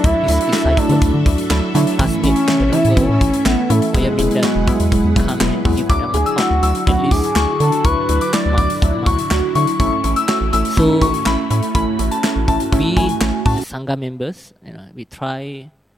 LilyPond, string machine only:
\new Staff \with { instrumentName = "String machine" } { \time 4/4 \key d \lydian \tempo 4 = 123 << { <a' e''>1~ | <a' e''>1 | <b' fis''>1 | <e' fis'>1~ |
<e' fis'>1 | cis'1 | fis'1 | } \\ { <d' fis'>1 | <cis' e'>1 | <e' gis'>1 | <d d'>1~ |
<d d'>1 | a1~ | a1 | } >> }